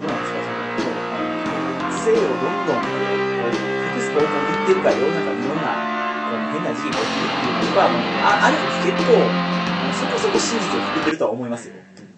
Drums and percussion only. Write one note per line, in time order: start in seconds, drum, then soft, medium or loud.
0.09 kick loud
0.09 open hi-hat soft
0.77 snare loud
0.77 open hi-hat medium
1.46 kick loud
1.46 open hi-hat medium
1.80 kick medium
1.97 kick medium
2.14 snare loud
2.14 open hi-hat medium
2.67 snare soft
2.83 kick loud
2.83 open hi-hat medium
3.52 snare loud
3.52 open hi-hat medium
4.19 kick loud
4.19 open hi-hat medium
4.54 kick medium
4.71 kick medium
4.88 snare loud
4.88 open hi-hat medium
5.40 snare soft
6.92 kick loud
6.92 crash loud
6.92 crash medium
7.44 kick medium
7.61 snare loud
7.61 crash medium
8.29 kick loud
8.29 crash medium
8.98 snare loud
8.98 crash medium
9.51 snare soft
9.67 kick loud
9.67 crash medium
10.18 kick medium
10.34 snare loud
10.34 crash medium
11.02 kick loud
11.02 crash medium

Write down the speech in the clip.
どうなんですかそのでもあのこう性をどんどんこうこう隠す方向に行ってるから世の中いろんなこの変な事件が起きるっていうのは僕はああるね。結構あのそこそこ真実を含んでるとは思いますよ、で